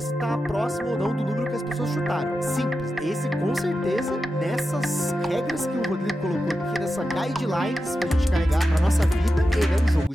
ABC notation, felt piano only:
X:1
M:4/4
L:1/16
Q:"Swing 16ths" 1/4=119
K:Gdor
V:1 name="Felt piano"
z2 D F F F c C C z4 z D F | F F c C C z4 z D F F F c C | C z4 z D F F F c C C z3 | z2 D F F F c C C z2 c z2 F C |
C z4 z D E E E A C C z3 |]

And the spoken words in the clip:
se tá próximo ou não do número que as pessoas chutaram. Simples. Esse com certeza nessas regras que o Rodrigo colocou aqui nessa guidelines pra gente carregar pra nossa vida, ele é um jogo